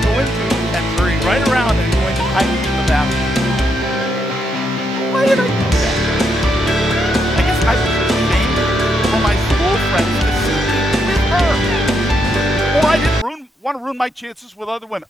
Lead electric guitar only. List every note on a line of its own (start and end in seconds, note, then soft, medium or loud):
0.00 0.24 A5 loud
2.20 2.30 C5 loud
2.31 2.41 G5 medium
2.43 2.53 G5 loud
2.54 2.65 C6 medium
2.66 4.03 G5 loud
6.44 6.68 D5 medium
6.67 6.90 E5 loud
6.91 7.36 F#5 loud
7.37 7.81 F#5 loud
7.86 8.10 E5 loud
8.11 8.32 D5 medium
8.34 8.95 D5 medium
8.95 9.24 C#5 medium
9.52 9.76 D5 medium
9.76 10.21 E5 medium
10.21 10.44 F#5 medium
10.45 10.69 G5 loud
10.68 11.12 A5 loud
11.14 11.39 G5 medium
11.37 11.63 B5 loud
11.64 12.12 G5 loud
12.09 12.58 A5 loud
12.58 12.80 G5 medium
12.81 13.14 E5 medium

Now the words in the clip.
go into, and turning right around and going and hiding in the bathroom for a while. Now, why did I do that? I guess I was ashamed for my school friends to see me with her. Or I didn't ruin, want to ruin my chances with other women.